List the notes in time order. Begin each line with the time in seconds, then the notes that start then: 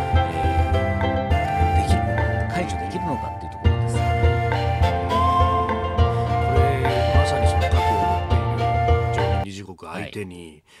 Already playing: C3 G5
0.00 C5 F5
0.13 C3 E4 G4 C5 E5 G5, bombo low
0.31 G5
0.43 C4 E4 G4 C5 E5 G5, bombo low
0.57 E4 C5 G5, bombo low
0.71 G2 E4 G4 C5 E5 G5, bombo low
1.01 C4 E4 G4 C5 E5 G5, bombo rim
1.16 E4 C5 G5
1.30 D3 A4 D5 F5, bombo low
1.45 G5
1.59 D4 F4 A4 D5 F5, bombo low
1.74 D5 F5, bombo low
1.88 A2 A4 D5 F5, bombo low
2.06 D5
2.18 D4 F4 A4 D5 F5, bombo rim
2.33 D5 F5
2.50 F5
2.63 G5
2.93 A5
3.64 A#2 A#4 D5 F5, bombo low
3.94 D4 A#4 D5 F5
4.08 D5 F5
4.22 F4 A#4 D5 F5, bombo low
4.52 D4 A#4 D5 F5 G5, bombo rim
4.68 D5 F5
4.81 F2 A4 C5 F5 A5, bombo low
5.10 A3 A4 C5 F5 C6
5.25 C5 F5
5.40 C4 A4 C5 F5, bombo low
5.68 A3 A4 C5 F5, bombo rim
5.84 C5 F5
5.98 A#2 A#4 D5 F5, bombo low
6.26 D4 A#4 D5 F5
6.41 D5 F5
6.55 F4 A#4 D5 F5, bombo low
6.84 D4 A#4 D5 F5, bombo rim
6.89 G5
6.98 D5 F5
7.13 D3 A4 D5 F5, bombo low
7.42 F4 A4 D5 F5, bombo low
7.57 C5 D5 F5
7.62 F5
7.72 A4 D5 F5, bombo low
7.77 A5
8.01 F4 A4 D5 F5
8.16 D5 F5
8.30 A#2 A#4 D5 F5, bombo low
8.58 D4 A#4 D5 F5
8.75 D5 F5
8.88 F4 A#4 D5 F5, bombo low
9.17 D4 A#4 D5 F5 G5, bombo rim
9.32 D5 F5